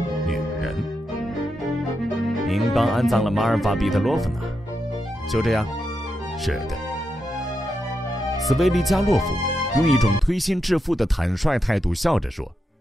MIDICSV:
0, 0, Header, 1, 6, 480
1, 0, Start_track
1, 0, Key_signature, -3, "major"
1, 0, Tempo, 506757
1, 72, Time_signature, 2, 2, 24, 8
1, 3431, Tempo, 515907
1, 5831, Tempo, 501672
1, 9651, End_track
2, 0, Start_track
2, 0, Title_t, "Violin section"
2, 0, Program_c, 0, 48
2, 83, Note_on_c, 0, 75, 56
2, 549, Note_off_c, 0, 75, 0
2, 560, Note_on_c, 0, 75, 50
2, 849, Note_off_c, 0, 75, 0
2, 1035, Note_on_c, 0, 75, 59
2, 1110, Note_off_c, 0, 75, 0
2, 1280, Note_on_c, 0, 75, 52
2, 1356, Note_off_c, 0, 75, 0
2, 1516, Note_on_c, 0, 77, 57
2, 1592, Note_off_c, 0, 77, 0
2, 1751, Note_on_c, 0, 77, 54
2, 1827, Note_off_c, 0, 77, 0
2, 1992, Note_on_c, 0, 75, 67
2, 2068, Note_off_c, 0, 75, 0
2, 2227, Note_on_c, 0, 75, 65
2, 2303, Note_off_c, 0, 75, 0
2, 2472, Note_on_c, 0, 75, 70
2, 2548, Note_off_c, 0, 75, 0
2, 2712, Note_on_c, 0, 75, 75
2, 2788, Note_off_c, 0, 75, 0
2, 2951, Note_on_c, 0, 75, 76
2, 3026, Note_off_c, 0, 75, 0
2, 3211, Note_on_c, 0, 75, 70
2, 3287, Note_off_c, 0, 75, 0
2, 3446, Note_on_c, 0, 75, 60
2, 3520, Note_off_c, 0, 75, 0
2, 3680, Note_on_c, 0, 75, 59
2, 3755, Note_off_c, 0, 75, 0
2, 3935, Note_on_c, 0, 74, 58
2, 4009, Note_off_c, 0, 74, 0
2, 4191, Note_on_c, 0, 74, 51
2, 4265, Note_off_c, 0, 74, 0
2, 4415, Note_on_c, 0, 74, 59
2, 4633, Note_off_c, 0, 74, 0
2, 4651, Note_on_c, 0, 77, 65
2, 4768, Note_off_c, 0, 77, 0
2, 4786, Note_on_c, 0, 79, 59
2, 4895, Note_off_c, 0, 79, 0
2, 4898, Note_on_c, 0, 84, 69
2, 5334, Note_off_c, 0, 84, 0
2, 5369, Note_on_c, 0, 82, 57
2, 5479, Note_on_c, 0, 86, 60
2, 5482, Note_off_c, 0, 82, 0
2, 5714, Note_off_c, 0, 86, 0
2, 5726, Note_on_c, 0, 84, 53
2, 5838, Note_off_c, 0, 84, 0
2, 5841, Note_on_c, 0, 82, 67
2, 5954, Note_off_c, 0, 82, 0
2, 5964, Note_on_c, 0, 80, 58
2, 6198, Note_off_c, 0, 80, 0
2, 6200, Note_on_c, 0, 79, 55
2, 6247, Note_off_c, 0, 79, 0
2, 6312, Note_on_c, 0, 82, 64
2, 6789, Note_off_c, 0, 82, 0
2, 6791, Note_on_c, 0, 80, 79
2, 7263, Note_on_c, 0, 79, 64
2, 7265, Note_off_c, 0, 80, 0
2, 7390, Note_off_c, 0, 79, 0
2, 7394, Note_on_c, 0, 83, 67
2, 7471, Note_off_c, 0, 83, 0
2, 7638, Note_on_c, 0, 80, 63
2, 7752, Note_on_c, 0, 79, 68
2, 7755, Note_off_c, 0, 80, 0
2, 7874, Note_off_c, 0, 79, 0
2, 7880, Note_on_c, 0, 77, 74
2, 8118, Note_off_c, 0, 77, 0
2, 8121, Note_on_c, 0, 75, 69
2, 8168, Note_off_c, 0, 75, 0
2, 8225, Note_on_c, 0, 79, 83
2, 8699, Note_off_c, 0, 79, 0
2, 8701, Note_on_c, 0, 84, 105
2, 9185, Note_off_c, 0, 84, 0
2, 9187, Note_on_c, 0, 82, 92
2, 9303, Note_on_c, 0, 86, 91
2, 9306, Note_off_c, 0, 82, 0
2, 9535, Note_on_c, 0, 84, 89
2, 9541, Note_off_c, 0, 86, 0
2, 9623, Note_off_c, 0, 84, 0
2, 9651, End_track
3, 0, Start_track
3, 0, Title_t, "Violin section"
3, 0, Program_c, 1, 48
3, 60, Note_on_c, 1, 72, 54
3, 552, Note_off_c, 1, 72, 0
3, 556, Note_on_c, 1, 70, 47
3, 632, Note_off_c, 1, 70, 0
3, 1046, Note_on_c, 1, 70, 56
3, 1122, Note_off_c, 1, 70, 0
3, 1289, Note_on_c, 1, 70, 53
3, 1364, Note_off_c, 1, 70, 0
3, 1528, Note_on_c, 1, 70, 55
3, 1604, Note_off_c, 1, 70, 0
3, 1767, Note_on_c, 1, 70, 52
3, 1843, Note_off_c, 1, 70, 0
3, 2000, Note_on_c, 1, 70, 60
3, 2076, Note_off_c, 1, 70, 0
3, 2242, Note_on_c, 1, 70, 65
3, 2318, Note_off_c, 1, 70, 0
3, 2483, Note_on_c, 1, 70, 61
3, 2559, Note_off_c, 1, 70, 0
3, 2718, Note_on_c, 1, 70, 62
3, 2793, Note_off_c, 1, 70, 0
3, 2954, Note_on_c, 1, 72, 76
3, 3030, Note_off_c, 1, 72, 0
3, 3195, Note_on_c, 1, 72, 64
3, 3271, Note_off_c, 1, 72, 0
3, 3446, Note_on_c, 1, 72, 61
3, 3520, Note_off_c, 1, 72, 0
3, 3691, Note_on_c, 1, 72, 49
3, 3765, Note_off_c, 1, 72, 0
3, 3920, Note_on_c, 1, 70, 58
3, 3994, Note_off_c, 1, 70, 0
3, 4162, Note_on_c, 1, 70, 45
3, 4237, Note_off_c, 1, 70, 0
3, 4404, Note_on_c, 1, 70, 47
3, 4478, Note_off_c, 1, 70, 0
3, 4638, Note_on_c, 1, 70, 47
3, 4713, Note_off_c, 1, 70, 0
3, 4885, Note_on_c, 1, 80, 55
3, 5327, Note_off_c, 1, 80, 0
3, 5357, Note_on_c, 1, 77, 46
3, 5463, Note_on_c, 1, 82, 50
3, 5476, Note_off_c, 1, 77, 0
3, 5703, Note_on_c, 1, 80, 47
3, 5706, Note_off_c, 1, 82, 0
3, 5752, Note_off_c, 1, 80, 0
3, 5819, Note_on_c, 1, 79, 55
3, 5943, Note_off_c, 1, 79, 0
3, 5947, Note_on_c, 1, 77, 49
3, 6185, Note_off_c, 1, 77, 0
3, 6194, Note_on_c, 1, 75, 46
3, 6311, Note_on_c, 1, 79, 54
3, 6314, Note_off_c, 1, 75, 0
3, 6789, Note_off_c, 1, 79, 0
3, 6796, Note_on_c, 1, 77, 60
3, 7268, Note_off_c, 1, 77, 0
3, 7276, Note_on_c, 1, 74, 55
3, 7387, Note_on_c, 1, 79, 59
3, 7397, Note_off_c, 1, 74, 0
3, 7628, Note_on_c, 1, 77, 59
3, 7632, Note_off_c, 1, 79, 0
3, 7747, Note_on_c, 1, 75, 54
3, 7753, Note_off_c, 1, 77, 0
3, 7872, Note_off_c, 1, 75, 0
3, 7872, Note_on_c, 1, 74, 64
3, 8104, Note_on_c, 1, 72, 62
3, 8114, Note_off_c, 1, 74, 0
3, 8222, Note_on_c, 1, 75, 75
3, 8228, Note_off_c, 1, 72, 0
3, 8697, Note_off_c, 1, 75, 0
3, 8708, Note_on_c, 1, 80, 81
3, 9178, Note_on_c, 1, 77, 84
3, 9189, Note_off_c, 1, 80, 0
3, 9302, Note_off_c, 1, 77, 0
3, 9305, Note_on_c, 1, 82, 79
3, 9542, Note_off_c, 1, 82, 0
3, 9544, Note_on_c, 1, 80, 90
3, 9649, Note_off_c, 1, 80, 0
3, 9651, End_track
4, 0, Start_track
4, 0, Title_t, "Viola section"
4, 0, Program_c, 2, 48
4, 71, Note_on_c, 2, 68, 53
4, 548, Note_off_c, 2, 68, 0
4, 560, Note_on_c, 2, 67, 53
4, 855, Note_off_c, 2, 67, 0
4, 1049, Note_on_c, 2, 67, 62
4, 1125, Note_off_c, 2, 67, 0
4, 1284, Note_on_c, 2, 67, 56
4, 1360, Note_off_c, 2, 67, 0
4, 1521, Note_on_c, 2, 68, 60
4, 1597, Note_off_c, 2, 68, 0
4, 1759, Note_on_c, 2, 68, 57
4, 1835, Note_off_c, 2, 68, 0
4, 1992, Note_on_c, 2, 67, 66
4, 2068, Note_off_c, 2, 67, 0
4, 2237, Note_on_c, 2, 67, 66
4, 2313, Note_off_c, 2, 67, 0
4, 2468, Note_on_c, 2, 70, 63
4, 2544, Note_off_c, 2, 70, 0
4, 2703, Note_on_c, 2, 70, 60
4, 2778, Note_off_c, 2, 70, 0
4, 2947, Note_on_c, 2, 68, 75
4, 3022, Note_off_c, 2, 68, 0
4, 3189, Note_on_c, 2, 68, 76
4, 3264, Note_off_c, 2, 68, 0
4, 3436, Note_on_c, 2, 68, 65
4, 3510, Note_off_c, 2, 68, 0
4, 3673, Note_on_c, 2, 68, 49
4, 3747, Note_off_c, 2, 68, 0
4, 3917, Note_on_c, 2, 65, 57
4, 3991, Note_off_c, 2, 65, 0
4, 4164, Note_on_c, 2, 65, 54
4, 4238, Note_off_c, 2, 65, 0
4, 4404, Note_on_c, 2, 65, 49
4, 4478, Note_off_c, 2, 65, 0
4, 4637, Note_on_c, 2, 65, 43
4, 4712, Note_off_c, 2, 65, 0
4, 4881, Note_on_c, 2, 67, 46
4, 5325, Note_off_c, 2, 67, 0
4, 5354, Note_on_c, 2, 70, 47
4, 5818, Note_off_c, 2, 70, 0
4, 5832, Note_on_c, 2, 67, 49
4, 6305, Note_on_c, 2, 72, 53
4, 6314, Note_off_c, 2, 67, 0
4, 6547, Note_on_c, 2, 70, 45
4, 6552, Note_off_c, 2, 72, 0
4, 6790, Note_on_c, 2, 72, 52
4, 6795, Note_off_c, 2, 70, 0
4, 7026, Note_on_c, 2, 75, 59
4, 7031, Note_off_c, 2, 72, 0
4, 7267, Note_off_c, 2, 75, 0
4, 7273, Note_on_c, 2, 74, 60
4, 7746, Note_on_c, 2, 75, 69
4, 7755, Note_off_c, 2, 74, 0
4, 8221, Note_off_c, 2, 75, 0
4, 8226, Note_on_c, 2, 72, 60
4, 8302, Note_off_c, 2, 72, 0
4, 8462, Note_on_c, 2, 70, 60
4, 8703, Note_off_c, 2, 70, 0
4, 8706, Note_on_c, 2, 68, 72
4, 8782, Note_off_c, 2, 68, 0
4, 8944, Note_on_c, 2, 72, 77
4, 9182, Note_on_c, 2, 74, 77
4, 9183, Note_off_c, 2, 72, 0
4, 9651, Note_off_c, 2, 74, 0
4, 9651, End_track
5, 0, Start_track
5, 0, Title_t, "Cello section"
5, 0, Program_c, 3, 48
5, 62, Note_on_c, 3, 51, 75
5, 782, Note_off_c, 3, 51, 0
5, 1038, Note_on_c, 3, 58, 86
5, 1264, Note_off_c, 3, 58, 0
5, 1278, Note_on_c, 3, 62, 80
5, 1401, Note_off_c, 3, 62, 0
5, 1405, Note_on_c, 3, 63, 75
5, 1516, Note_on_c, 3, 62, 97
5, 1524, Note_off_c, 3, 63, 0
5, 1759, Note_off_c, 3, 62, 0
5, 1759, Note_on_c, 3, 60, 86
5, 1808, Note_off_c, 3, 60, 0
5, 1886, Note_on_c, 3, 58, 91
5, 1990, Note_off_c, 3, 58, 0
5, 2002, Note_on_c, 3, 58, 101
5, 2235, Note_off_c, 3, 58, 0
5, 2241, Note_on_c, 3, 62, 95
5, 2359, Note_off_c, 3, 62, 0
5, 2364, Note_on_c, 3, 63, 94
5, 2468, Note_on_c, 3, 61, 110
5, 2480, Note_off_c, 3, 63, 0
5, 2701, Note_on_c, 3, 60, 98
5, 2709, Note_off_c, 3, 61, 0
5, 2826, Note_off_c, 3, 60, 0
5, 2828, Note_on_c, 3, 58, 104
5, 2946, Note_off_c, 3, 58, 0
5, 2947, Note_on_c, 3, 56, 103
5, 3023, Note_off_c, 3, 56, 0
5, 3184, Note_on_c, 3, 60, 105
5, 3233, Note_off_c, 3, 60, 0
5, 3316, Note_on_c, 3, 62, 94
5, 3429, Note_on_c, 3, 60, 105
5, 3432, Note_off_c, 3, 62, 0
5, 3912, Note_on_c, 3, 53, 84
5, 3913, Note_off_c, 3, 60, 0
5, 4396, Note_off_c, 3, 53, 0
5, 4877, Note_on_c, 3, 51, 46
5, 5323, Note_off_c, 3, 51, 0
5, 5351, Note_on_c, 3, 50, 43
5, 5825, Note_on_c, 3, 51, 51
5, 5826, Note_off_c, 3, 50, 0
5, 6796, Note_on_c, 3, 48, 60
5, 6797, Note_off_c, 3, 51, 0
5, 7271, Note_on_c, 3, 47, 57
5, 7277, Note_off_c, 3, 48, 0
5, 7744, Note_off_c, 3, 47, 0
5, 7754, Note_on_c, 3, 48, 66
5, 8707, Note_on_c, 3, 41, 68
5, 8713, Note_off_c, 3, 48, 0
5, 9179, Note_off_c, 3, 41, 0
5, 9188, Note_on_c, 3, 46, 74
5, 9651, Note_off_c, 3, 46, 0
5, 9651, End_track
6, 0, Start_track
6, 0, Title_t, "Double bass section"
6, 0, Program_c, 4, 48
6, 69, Note_on_c, 4, 39, 66
6, 852, Note_off_c, 4, 39, 0
6, 1040, Note_on_c, 4, 31, 72
6, 1465, Note_off_c, 4, 31, 0
6, 1517, Note_on_c, 4, 29, 75
6, 1942, Note_off_c, 4, 29, 0
6, 1998, Note_on_c, 4, 31, 77
6, 2419, Note_off_c, 4, 31, 0
6, 2470, Note_on_c, 4, 31, 88
6, 2891, Note_off_c, 4, 31, 0
6, 2944, Note_on_c, 4, 32, 89
6, 3371, Note_off_c, 4, 32, 0
6, 3436, Note_on_c, 4, 32, 87
6, 3860, Note_off_c, 4, 32, 0
6, 3916, Note_on_c, 4, 34, 71
6, 4341, Note_off_c, 4, 34, 0
6, 4401, Note_on_c, 4, 34, 62
6, 4829, Note_off_c, 4, 34, 0
6, 4886, Note_on_c, 4, 39, 49
6, 5327, Note_off_c, 4, 39, 0
6, 5355, Note_on_c, 4, 38, 51
6, 5827, Note_on_c, 4, 39, 50
6, 5828, Note_off_c, 4, 38, 0
6, 6793, Note_on_c, 4, 36, 58
6, 6798, Note_off_c, 4, 39, 0
6, 7276, Note_off_c, 4, 36, 0
6, 7278, Note_on_c, 4, 35, 60
6, 7746, Note_on_c, 4, 36, 61
6, 7748, Note_off_c, 4, 35, 0
6, 8705, Note_on_c, 4, 29, 69
6, 8709, Note_off_c, 4, 36, 0
6, 9178, Note_off_c, 4, 29, 0
6, 9180, Note_on_c, 4, 34, 87
6, 9651, Note_off_c, 4, 34, 0
6, 9651, End_track
0, 0, End_of_file